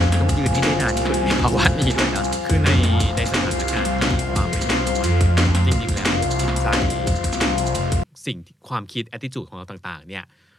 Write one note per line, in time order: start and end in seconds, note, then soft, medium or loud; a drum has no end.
0.00 0.28 F2 loud
0.00 8.04 F4 medium
0.00 8.04 C5 medium
0.00 8.04 F5 medium
0.00 2.98 G#5 medium
0.00 kick medium
0.12 snare medium
0.12 closed hi-hat loud
0.12 ride bell medium
0.29 0.79 F1 loud
0.29 kick loud
0.29 closed hi-hat medium
0.29 ride bell medium
0.29 shaker soft
0.46 kick medium
0.46 closed hi-hat loud
0.46 ride bell medium
0.55 snare soft
0.55 shaker medium
0.63 snare loud
0.63 closed hi-hat medium
0.63 ride bell medium
0.63 shaker soft
0.80 1.63 C2 loud
0.80 closed hi-hat medium
0.80 ride bell medium
0.80 shaker soft
0.89 shaker medium
0.97 closed hi-hat medium
0.97 ride bell medium
0.97 shaker soft
1.05 snare soft
1.14 closed hi-hat medium
1.14 ride bell medium
1.31 snare loud
1.31 closed hi-hat medium
1.31 ride bell medium
1.31 shaker soft
1.39 kick loud
1.48 closed hi-hat loud
1.48 ride bell medium
1.65 1.80 F1 loud
1.65 kick loud
1.65 closed hi-hat medium
1.65 ride bell medium
1.65 shaker soft
1.82 2.31 C2 loud
1.82 kick medium
1.82 closed hi-hat medium
1.82 ride bell medium
1.82 shaker soft
1.90 snare soft
1.90 shaker medium
1.99 snare loud
1.99 closed hi-hat medium
1.99 ride bell medium
1.99 shaker soft
2.16 closed hi-hat medium
2.16 ride bell medium
2.16 shaker soft
2.24 shaker medium
2.33 closed hi-hat medium
2.33 ride bell medium
2.33 shaker soft
2.50 2.99 F2 loud
2.50 kick loud
2.50 closed hi-hat medium
2.50 ride bell medium
2.67 snare loud
2.67 closed hi-hat medium
2.67 ride bell medium
2.67 shaker medium
2.75 kick medium
2.83 snare medium
2.83 closed hi-hat medium
2.83 ride bell medium
3.00 3.50 F1 loud
3.00 8.04 C6 medium
3.00 kick loud
3.00 closed hi-hat medium
3.00 ride bell medium
3.00 shaker medium
3.17 kick medium
3.17 closed hi-hat medium
3.17 ride bell medium
3.26 snare soft
3.26 shaker medium
3.34 snare loud
3.34 closed hi-hat medium
3.34 ride bell medium
3.34 shaker medium
3.51 4.35 C2 loud
3.51 closed hi-hat medium
3.51 ride bell medium
3.51 shaker soft
3.60 shaker medium
3.68 closed hi-hat medium
3.68 ride bell medium
3.68 shaker medium
3.77 snare soft
3.85 closed hi-hat medium
3.85 ride bell medium
4.02 snare loud
4.02 closed hi-hat medium
4.02 ride bell medium
4.02 shaker medium
4.11 kick loud
4.19 closed hi-hat medium
4.19 ride bell medium
4.36 4.52 F1 medium
4.36 kick loud
4.36 closed hi-hat medium
4.36 ride bell medium
4.36 shaker medium
4.53 5.02 C2 loud
4.53 kick medium
4.53 closed hi-hat medium
4.53 ride bell medium
4.53 shaker soft
4.61 snare soft
4.61 shaker medium
4.70 snare loud
4.70 closed hi-hat medium
4.70 ride bell medium
4.70 shaker medium
4.87 closed hi-hat medium
4.87 ride bell medium
4.87 shaker soft
4.95 shaker medium
5.04 5.19 F2 loud
5.04 closed hi-hat medium
5.04 ride bell medium
5.04 shaker medium
5.21 5.70 F2 loud
5.21 kick loud
5.21 closed hi-hat medium
5.21 ride bell medium
5.38 snare loud
5.38 closed hi-hat medium
5.38 ride bell medium
5.38 shaker medium
5.46 kick medium
5.55 snare medium
5.55 closed hi-hat medium
5.55 ride bell medium
5.72 6.21 F1 loud
5.72 kick loud
5.72 closed hi-hat medium
5.72 ride bell medium
5.72 shaker medium
5.89 kick medium
5.89 closed hi-hat loud
5.89 ride bell medium
5.97 snare soft
5.97 shaker medium
6.05 snare loud
6.05 closed hi-hat medium
6.05 ride bell medium
6.05 shaker medium
6.22 7.06 C2 loud
6.22 closed hi-hat loud
6.22 ride bell medium
6.22 shaker soft
6.31 shaker medium
6.39 closed hi-hat medium
6.39 ride bell medium
6.39 shaker medium
6.48 snare soft
6.56 closed hi-hat loud
6.56 ride bell medium
6.73 snare loud
6.73 closed hi-hat medium
6.73 ride bell medium
6.73 shaker medium
6.82 kick loud
6.90 closed hi-hat medium
6.90 ride bell medium
7.07 7.23 F1 loud
7.07 kick loud
7.07 closed hi-hat medium
7.07 ride bell medium
7.07 shaker medium
7.16 shaker soft
7.24 7.74 C2 loud
7.24 kick medium
7.24 closed hi-hat loud
7.24 ride bell medium
7.24 shaker soft
7.33 snare soft
7.33 shaker medium
7.41 snare loud
7.41 closed hi-hat medium
7.41 ride bell medium
7.41 shaker medium
7.58 closed hi-hat loud
7.58 ride bell medium
7.58 shaker soft
7.66 shaker medium
7.75 8.04 F1 loud
7.75 closed hi-hat medium
7.75 ride bell medium
7.75 shaker medium
7.92 kick loud
7.92 closed hi-hat loud
7.92 ride bell medium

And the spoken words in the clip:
ต้องยืนให้ได้นานที่สุดในภาวะใช่นี้ด้วยนะ คือในอืมในสถานการณ์ที่ความไม่แน่นอนเนี่ยจริง ๆ แล้วจิตใจหรือ สิ่งที่ความคิด attitude ของเราต่าง ๆ เนี่ย